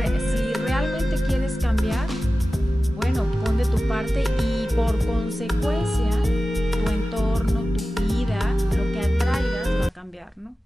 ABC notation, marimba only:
X:1
M:4/4
L:1/16
Q:"Swing 16ths" 1/4=97
K:Cm
V:1 name="Marimba"
[E,A,CF]3 [E,A,CF] z2 [E,A,CF] z [E,A,CF]3 [E,A,CF] z [E,A,CF] z2 | [E,B,CG] z2 [E,B,CG]3 [E,B,CG]2 [E,B,CG]3 [E,B,CG] z2 [F,B,EA] z | [F,B,EA] z2 [F,B,EA] z2 [F,B,EA] z [F,B,EA] z2 [F,B,EA] z2 [F,=B,DG] z | [F,=B,DG] z2 [F,B,DG]3 [F,B,DG]2 [F,B,DG]3 [F,B,DG] z2 [F,CEA] z |]